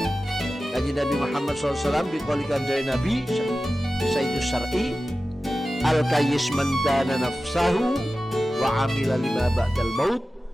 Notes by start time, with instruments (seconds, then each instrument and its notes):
0.04 upright bass G1, steel-string acoustic guitar G2, fiddle G5
0.24 fiddle F#5
0.40 steel-string acoustic guitar G3 B3 D4 G4, fiddle E5
0.60 steel-string acoustic guitar D4 G4, fiddle D#5
0.75 upright bass D2, steel-string acoustic guitar D3, fiddle D5
0.97 fiddle C#5
1.12 steel-string acoustic guitar G3 B3 D4 G4, fiddle B4
1.32 steel-string acoustic guitar D4 G4, fiddle A#4
1.48 upright bass D2, steel-string acoustic guitar D3, fiddle A4
1.68 fiddle G4
1.84 steel-string acoustic guitar D3 A3 D4 F#4, fiddle F#4
2.04 steel-string acoustic guitar D4 F#4, fiddle E4
2.19 upright bass A1, steel-string acoustic guitar G2, fiddle F#4
2.33 fiddle A4
2.44 fiddle D5
2.56 steel-string acoustic guitar C#3, fiddle F#5
2.76 fiddle E5
2.92 upright bass B1, steel-string acoustic guitar B2, fiddle D5
3.12 fiddle F#4
3.27 steel-string acoustic guitar D3 A3 B3 F#4, fiddle A4
3.48 steel-string acoustic guitar B3 F#4, fiddle C#5
3.64 upright bass F#1, steel-string acoustic guitar F#2, fiddle D5
3.85 fiddle F#5
4.00 steel-string acoustic guitar D3 A3 B3 F#4, fiddle A5
4.21 fiddle F#5
4.36 upright bass B1, steel-string acoustic guitar B2
4.71 steel-string acoustic guitar D3 B3 D4 F#4
4.92 steel-string acoustic guitar D4 F#4
5.08 upright bass F#1, steel-string acoustic guitar F#2
5.44 steel-string acoustic guitar D3 B3 D4 F#4, fiddle G5
5.65 fiddle F5
5.80 upright bass B1, steel-string acoustic guitar B2, fiddle F#5
6.01 fiddle G5
6.16 steel-string acoustic guitar D3 B3 D4 F#4, fiddle A5
6.36 steel-string acoustic guitar D4 F#4, fiddle B5
6.52 upright bass F#1, steel-string acoustic guitar F#2, fiddle D6
6.72 fiddle C#6
6.88 steel-string acoustic guitar D3 B3 D4 F#4, fiddle B5
7.08 fiddle A5
7.24 upright bass D2, steel-string acoustic guitar D3, fiddle F#5
7.44 fiddle D5
7.59 steel-string acoustic guitar D3 A3 D4 F#4, fiddle B4
7.79 steel-string acoustic guitar D4 F#4, fiddle C#5
7.95 upright bass A1, steel-string acoustic guitar A2, fiddle D5
8.15 fiddle F#4
8.31 steel-string acoustic guitar D3 A3 D4 F#4, fiddle A4
8.51 fiddle D5
8.67 upright bass A1, steel-string acoustic guitar A2, fiddle C#5
8.87 fiddle E5
9.03 steel-string acoustic guitar E3 A3 C#4 E4
9.23 fiddle G#5
9.38 upright bass E1, steel-string acoustic guitar G2, fiddle A5
9.59 fiddle B5
9.75 steel-string acoustic guitar A2, fiddle C#6
9.95 fiddle D6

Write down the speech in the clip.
Kaji Nabi Muhammad SAW bikolikan dari Nabi Sayyidus Syar'i al kayyis mandana nafsahu wa amila lima ba'dal maut